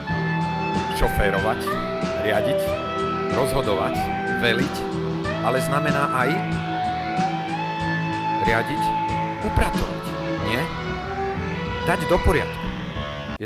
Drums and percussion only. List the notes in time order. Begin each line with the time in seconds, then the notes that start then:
0.09 kick, crash
0.41 closed hi-hat
0.73 kick, snare, closed hi-hat
1.07 snare, closed hi-hat
1.38 kick, closed hi-hat
1.70 closed hi-hat
2.01 snare, closed hi-hat
2.34 closed hi-hat
2.67 kick, closed hi-hat
2.98 closed hi-hat
3.30 kick, snare, closed hi-hat
3.48 snare
3.63 closed hi-hat
3.95 kick, closed hi-hat
4.27 closed hi-hat
4.59 snare, closed hi-hat
4.92 closed hi-hat
5.09 snare
5.24 kick, closed hi-hat
5.56 closed hi-hat
5.88 kick, snare, closed hi-hat
6.20 closed hi-hat
6.52 kick, closed hi-hat
6.84 closed hi-hat
7.17 snare, closed hi-hat
7.48 closed hi-hat
7.80 kick, closed hi-hat
8.13 closed hi-hat
8.44 kick, snare, closed hi-hat
8.77 closed hi-hat
9.08 kick, closed hi-hat
9.41 closed hi-hat
9.73 snare, closed hi-hat
10.06 closed hi-hat
10.38 kick, floor tom, crash
10.70 floor tom
10.87 floor tom
11.20 floor tom
11.36 mid tom
11.67 kick, floor tom
12.16 floor tom
12.63 floor tom
12.95 kick, floor tom
13.28 floor tom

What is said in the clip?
šoférovať, riadiť, rozhodovať, veliť, ale znamená aj riadiť, upratovať. Nie? Dať do poriadku. Je